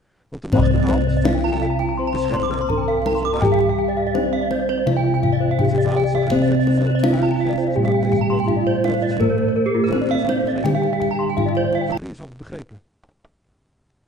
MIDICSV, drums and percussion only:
0, 0, Header, 1, 2, 480
1, 0, Start_track
1, 0, Tempo, 722892
1, 353, Time_signature, 4, 2, 24, 8
1, 7951, End_track
2, 0, Start_track
2, 0, Title_t, "Kendang"
2, 348, Note_on_c, 9, 64, 42
2, 415, Note_off_c, 9, 64, 0
2, 472, Note_on_c, 9, 62, 10
2, 539, Note_off_c, 9, 62, 0
2, 588, Note_on_c, 9, 63, 22
2, 654, Note_off_c, 9, 63, 0
2, 832, Note_on_c, 9, 62, 11
2, 832, Note_on_c, 9, 63, 31
2, 899, Note_off_c, 9, 62, 0
2, 899, Note_off_c, 9, 63, 0
2, 1190, Note_on_c, 9, 62, 12
2, 1256, Note_off_c, 9, 62, 0
2, 1550, Note_on_c, 9, 64, 29
2, 1617, Note_off_c, 9, 64, 0
2, 1791, Note_on_c, 9, 64, 28
2, 1857, Note_off_c, 9, 64, 0
2, 2031, Note_on_c, 9, 63, 29
2, 2097, Note_off_c, 9, 63, 0
2, 2271, Note_on_c, 9, 64, 34
2, 2338, Note_off_c, 9, 64, 0
2, 2393, Note_on_c, 9, 62, 11
2, 2459, Note_off_c, 9, 62, 0
2, 2755, Note_on_c, 9, 62, 11
2, 2755, Note_on_c, 9, 63, 30
2, 2822, Note_off_c, 9, 62, 0
2, 2822, Note_off_c, 9, 63, 0
2, 2993, Note_on_c, 9, 63, 23
2, 3059, Note_off_c, 9, 63, 0
2, 3114, Note_on_c, 9, 62, 11
2, 3180, Note_off_c, 9, 62, 0
2, 3233, Note_on_c, 9, 63, 29
2, 3300, Note_off_c, 9, 63, 0
2, 3475, Note_on_c, 9, 64, 29
2, 3541, Note_off_c, 9, 64, 0
2, 3711, Note_on_c, 9, 64, 29
2, 3778, Note_off_c, 9, 64, 0
2, 4184, Note_on_c, 9, 64, 34
2, 4251, Note_off_c, 9, 64, 0
2, 4308, Note_on_c, 9, 62, 8
2, 4374, Note_off_c, 9, 62, 0
2, 4429, Note_on_c, 9, 63, 19
2, 4495, Note_off_c, 9, 63, 0
2, 4672, Note_on_c, 9, 62, 11
2, 4672, Note_on_c, 9, 63, 30
2, 4739, Note_off_c, 9, 62, 0
2, 4739, Note_off_c, 9, 63, 0
2, 5032, Note_on_c, 9, 62, 10
2, 5098, Note_off_c, 9, 62, 0
2, 5398, Note_on_c, 9, 64, 27
2, 5465, Note_off_c, 9, 64, 0
2, 5633, Note_on_c, 9, 64, 22
2, 5700, Note_off_c, 9, 64, 0
2, 5871, Note_on_c, 9, 63, 27
2, 5937, Note_off_c, 9, 63, 0
2, 6112, Note_on_c, 9, 64, 28
2, 6179, Note_off_c, 9, 64, 0
2, 6228, Note_on_c, 9, 62, 9
2, 6294, Note_off_c, 9, 62, 0
2, 6590, Note_on_c, 9, 62, 10
2, 6590, Note_on_c, 9, 63, 24
2, 6657, Note_off_c, 9, 62, 0
2, 6657, Note_off_c, 9, 63, 0
2, 6832, Note_on_c, 9, 63, 21
2, 6898, Note_off_c, 9, 63, 0
2, 6952, Note_on_c, 9, 62, 11
2, 7019, Note_off_c, 9, 62, 0
2, 7075, Note_on_c, 9, 63, 24
2, 7142, Note_off_c, 9, 63, 0
2, 7194, Note_on_c, 9, 62, 12
2, 7260, Note_off_c, 9, 62, 0
2, 7314, Note_on_c, 9, 62, 11
2, 7314, Note_on_c, 9, 64, 26
2, 7381, Note_off_c, 9, 62, 0
2, 7381, Note_off_c, 9, 64, 0
2, 7554, Note_on_c, 9, 62, 9
2, 7554, Note_on_c, 9, 64, 28
2, 7621, Note_off_c, 9, 62, 0
2, 7621, Note_off_c, 9, 64, 0
2, 7670, Note_on_c, 9, 62, 12
2, 7736, Note_off_c, 9, 62, 0
2, 7786, Note_on_c, 9, 62, 10
2, 7853, Note_off_c, 9, 62, 0
2, 7905, Note_on_c, 9, 62, 8
2, 7951, Note_off_c, 9, 62, 0
2, 7951, End_track
0, 0, End_of_file